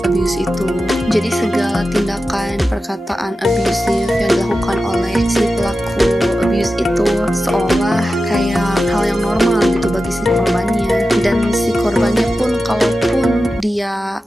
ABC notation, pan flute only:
X:1
M:4/4
L:1/8
Q:1/4=141
K:Bbdor
V:1 name="Pan flute"
z8 | z8 | f3 =e z4 | z f d6 |
c3 B z4 | z c B4- B A | f3 =e z4 | z f d6 |]